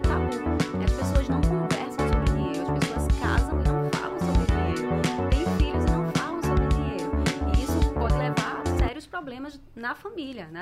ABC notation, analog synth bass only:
X:1
M:4/4
L:1/16
Q:1/4=108
K:D
V:1 name="Analog synth bass" clef=bass
E,,2 z E,, z F,, z F,, z E,, E,2 z2 D,,2- | D,,2 z D,, z D,, z E,, z D,, D,2 z2 ^E,,2 | E,,2 z E,, z F,, z F,, z E,, E,2 z2 D,,2- | D,,2 z D,, z D,, z E,, z D,, D,2 z2 ^E,,2 |]